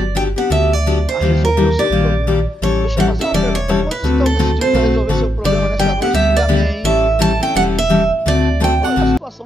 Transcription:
Already playing: sub bass G1, steel-string acoustic guitar D5
0.15 steel-string acoustic guitar D3 F#3 B3 D4 G4 G5
0.36 steel-string acoustic guitar B3 D4 G4 F#5
0.50 sub bass D2, steel-string acoustic guitar D3 F#3 B3 D4 G4 E5
0.73 steel-string acoustic guitar D5
0.86 steel-string acoustic guitar D3 F#3 B3 D4 G4
1.09 steel-string acoustic guitar C5
1.21 sub bass D#2, steel-string acoustic guitar D#3 G3 A#3 D4 G4
1.45 steel-string acoustic guitar A#4
1.57 steel-string acoustic guitar D#3 G3 A#3 D4 G4
1.79 steel-string acoustic guitar A#3 D4 G4 D5
1.90 sub bass A#1, steel-string acoustic guitar D#3 G3 A#3 D4 G4
2.27 steel-string acoustic guitar D#3 G3 A#3 D4 G4
2.62 sub bass A1, steel-string acoustic guitar E3 G3 C#4 E4 A4 C#5
2.97 steel-string acoustic guitar E3 G3 C#4 E4 A4 F#5
3.19 steel-string acoustic guitar C#4 E4 A4 E5
3.32 sub bass E1, steel-string acoustic guitar E3 G3 C#4 E4 A4 D5
3.55 steel-string acoustic guitar C#5
3.68 steel-string acoustic guitar E3 G3 C#4 E4 A4
3.91 steel-string acoustic guitar B4
4.03 sub bass D2, steel-string acoustic guitar D3 A3 C4 F#4 A4
4.26 steel-string acoustic guitar A4
4.39 steel-string acoustic guitar D3 A3 C4 F#4 A4
4.61 steel-string acoustic guitar C4 F#4 A4 C5
4.74 sub bass B1, steel-string acoustic guitar D3 A3 C4 F#4 A4
5.08 sub bass A1, steel-string acoustic guitar D3 A3 C4 F#4 A4
5.44 sub bass G1, steel-string acoustic guitar D3 G3 B3 D4 G4 D5
5.79 steel-string acoustic guitar D3 G3 B3 D4 G4 G5
6.01 steel-string acoustic guitar B3 D4 G4 F#5
6.13 sub bass D2, steel-string acoustic guitar D3 G3 B3 D4 G4 E5
6.37 steel-string acoustic guitar D5
6.48 steel-string acoustic guitar D3 G3 B3 D4 G4
6.83 sub bass A1, steel-string acoustic guitar E3 G3 C#4 E4 A4 E5
7.19 steel-string acoustic guitar E3 G3 C#4 E4 A4 A5
7.40 steel-string acoustic guitar C#4 E4 A4 G5
7.55 sub bass E1, steel-string acoustic guitar E3 G3 C#4 E4 A4 F#5
7.79 steel-string acoustic guitar E5
7.90 steel-string acoustic guitar E3 G3 C#4 E4 A4
8.26 sub bass D2, steel-string acoustic guitar D3 A3 C4 F#4 A4 D5
8.60 steel-string acoustic guitar D3 A3 C4 F#4 A4 G5
8.83 steel-string acoustic guitar C4 F#4 A4 F#5
8.96 sub bass A1, steel-string acoustic guitar D3 A3 C4 F#4 A4

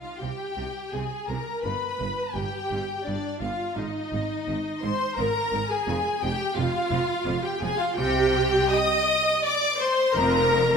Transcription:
Already playing: violin section F4 F5, viola section F4
0.19 double bass section C2, cello section C3, violin section G4 G5, viola section G4
0.57 double bass section C2, cello section C3
0.91 double bass section C2, cello section C3, violin section G#4 G#5, viola section G#4
1.28 double bass section C2, cello section C3, viola section A#4, violin section A#4 A#5
1.63 double bass section G1, cello section G2, violin section B4 B5, viola section B4
1.99 double bass section G1, cello section G2
2.34 double bass section G1, cello section G2, violin section G4 G5, viola section G4
2.71 double bass section G1, cello section G2
3.04 double bass section G1, cello section G2, viola section D4, violin section D4 D5
3.40 double bass section G1, cello section G2, violin section F4 F5, viola section F4
3.77 double bass section G#1, cello section G#2, violin section D#4 D#5, viola section D#4
4.12 double bass section G#1, cello section G#2
4.47 double bass section G#1, cello section G#2
4.82 double bass section G#1, cello section G#2, violin section C5 C6, viola section C5
5.16 double bass section G#1, cello section G#2, viola section A#4, violin section A#4 A#5
5.53 double bass section G#1, cello section G#2
5.69 viola section G#4, violin section G#4 G#5
5.87 double bass section F1, cello section F2
6.22 double bass section F1, cello section F2, violin section G4 G5, viola section G4
6.56 double bass section F1, cello section F2, violin section F4 F5, viola section F4
6.92 double bass section F1, cello section F2
7.26 double bass section F1, cello section F2
7.44 violin section G4 G5, viola section G4
7.61 double bass section F1, cello section F2, viola section G#4, violin section G#4 G#5
7.78 violin section F4 F5, viola section F4
7.95 double bass section C2, cello section C3, violin section G4 G5, viola section G4
8.71 violin section D#5 D#6, viola section D#5
9.43 viola section D5, violin section D5 D6
9.78 violin section C5 C6, viola section C5
10.14 double bass section F1, cello section F2, violin section A#4 A#5, viola section A#4

